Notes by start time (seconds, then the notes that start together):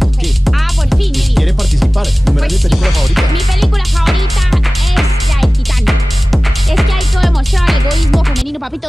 0.01 kick, closed hi-hat
0.13 closed hi-hat
0.24 F#1, open hi-hat
0.36 F#1, closed hi-hat
0.47 kick, closed hi-hat
0.58 closed hi-hat
0.69 F#1, open hi-hat
0.81 F#1, closed hi-hat
0.92 kick, closed hi-hat
1.04 closed hi-hat
1.14 F#1, open hi-hat
1.26 F#1, closed hi-hat
1.37 kick, closed hi-hat
1.49 closed hi-hat
1.59 F#1, open hi-hat
1.71 F#1, closed hi-hat
1.82 kick, closed hi-hat
1.94 closed hi-hat
2.04 F#1, open hi-hat
2.16 F#1, closed hi-hat
2.27 kick, closed hi-hat
2.39 closed hi-hat
2.50 F#1, open hi-hat
2.61 F#1, closed hi-hat
2.72 kick, closed hi-hat, crash
2.84 clap, closed hi-hat
2.95 F#1, open hi-hat
3.07 F#1, closed hi-hat
3.17 kick, clap, closed hi-hat
3.29 closed hi-hat
3.40 F#1, open hi-hat
3.52 F#1, closed hi-hat
3.62 kick, closed hi-hat
3.74 closed hi-hat
3.85 F#1, open hi-hat
3.97 F#1, closed hi-hat
4.07 kick, clap, closed hi-hat
4.19 closed hi-hat
4.30 F#1, open hi-hat
4.42 F#1, closed hi-hat
4.53 kick, closed hi-hat
4.64 clap, closed hi-hat
4.75 F#1, open hi-hat
4.87 F#1, closed hi-hat
4.98 kick, clap, closed hi-hat
5.09 closed hi-hat
5.20 F#1, open hi-hat
5.32 F#1, closed hi-hat
5.43 kick, closed hi-hat
5.55 closed hi-hat
5.65 F#1, open hi-hat
5.77 F#1, closed hi-hat
5.88 kick, clap, closed hi-hat
6.00 closed hi-hat
6.10 F#1, open hi-hat
6.22 F#1, closed hi-hat
6.33 kick, closed hi-hat
6.45 clap, closed hi-hat
6.56 F#1, open hi-hat
6.67 F#1, closed hi-hat
6.78 kick, clap, closed hi-hat
6.90 closed hi-hat
7.01 F#1, open hi-hat
7.13 F#1, closed hi-hat
7.23 kick, closed hi-hat
7.35 closed hi-hat
7.46 F#1, open hi-hat
7.58 F#1, closed hi-hat
7.68 kick, clap, closed hi-hat
7.80 closed hi-hat
7.91 F#1, open hi-hat
8.03 F#1, closed hi-hat
8.14 kick, closed hi-hat
8.25 clap, closed hi-hat
8.36 F#1, open hi-hat